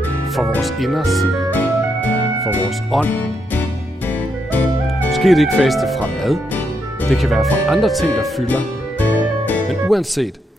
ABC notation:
X:1
M:4/4
L:1/8
Q:"Swing" 1/4=121
K:Bm
V:1 name="Clarinet"
A c B A ^A c e f- | f4 z4 | z B e g f g (3f e =c | B D F A B c d =c |
c E G B (3c d c B c |]
V:2 name="Steel-string acoustic guitar"
[C,E,B,CG] z [C,E,B,CG] z [C,E,^A,CF] z [C,E,A,CF] z | [B,,F,A,DF] z [B,,F,A,DF] z [B,,F,A,DF] z [B,,F,A,DF] z | [E,G,=CEA] z [E,G,CEA] z [D,A,CFA] z [D,A,CFA] z | [D,F,B,DG] z [D,F,B,DG] z [D,F,B,DG] z [D,F,B,DG] z |
[E,B,DG] z [E,B,DG] z [E,G,CEA] z [E,G,CEA] z |]
V:3 name="Upright bass" clef=bass
C,,2 E,,2 F,,2 ^A,,2 | B,,2 A,,2 F,,2 E,,2 | A,,,2 =C,,2 D,,2 F,,,2 | G,,,2 A,,,2 C,,2 D,,2 |
E,,2 B,, z A,,2 G,,2 |]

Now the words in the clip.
for vores inderside, for vores ånd. Måske er det ikke faste fra mad, det kan være fra andre ting, der fylder. Men uanset,